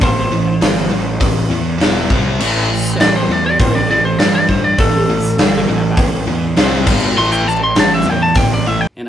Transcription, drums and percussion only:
0.01 kick loud
0.01 open hi-hat medium
0.62 snare loud
0.62 open hi-hat medium
1.21 kick loud
1.21 open hi-hat medium
1.81 snare loud
1.81 open hi-hat medium
2.10 kick loud
2.40 crash loud
3.00 snare loud
3.00 open hi-hat medium
3.59 kick loud
3.59 open hi-hat medium
4.19 snare loud
4.19 open hi-hat medium
4.49 kick medium
4.78 kick loud
4.78 open hi-hat medium
5.38 snare loud
5.38 open hi-hat medium
5.97 kick loud
5.97 open hi-hat medium
6.56 snare loud
6.56 open hi-hat medium
6.87 kick loud
6.87 crash loud
7.76 snare loud
7.76 open hi-hat medium
8.35 kick loud
8.35 open hi-hat medium

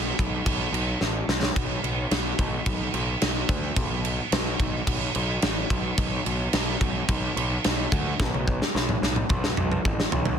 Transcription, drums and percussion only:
0.19 kick medium
0.19 crash medium
0.46 kick loud
0.46 crash medium
0.74 crash medium
1.01 snare medium
1.29 snare medium
1.43 snare medium
1.56 kick loud
1.56 crash medium
1.84 crash medium
2.11 snare loud
2.11 crash medium
2.39 kick medium
2.39 crash medium
2.66 kick loud
2.66 crash medium
2.94 crash medium
3.22 snare loud
3.22 crash medium
3.49 kick medium
3.49 crash medium
3.76 kick loud
3.76 crash medium
4.05 crash medium
4.32 snare loud
4.32 crash medium
4.60 kick medium
4.60 crash medium
4.87 kick loud
4.87 crash medium
5.15 crash medium
5.42 snare loud
5.42 crash medium
5.70 kick medium
5.70 crash medium
5.98 kick loud
5.98 crash medium
6.26 crash medium
6.53 snare loud
6.53 crash medium
6.81 kick medium
6.81 crash medium
7.09 kick loud
7.09 crash medium
7.37 crash medium
7.64 snare loud
7.64 crash medium
7.92 kick medium
7.92 crash medium
8.20 kick loud
8.20 snare medium
8.34 high tom medium
8.48 kick medium
8.62 snare medium
8.76 snare medium
8.89 mid tom medium
9.03 snare medium
9.16 mid tom medium
9.29 kick loud
9.29 mid tom medium
9.44 snare medium
9.57 mid tom medium
9.72 mid tom medium
9.85 kick medium
10.00 snare medium
10.12 floor tom loud
10.25 floor tom medium

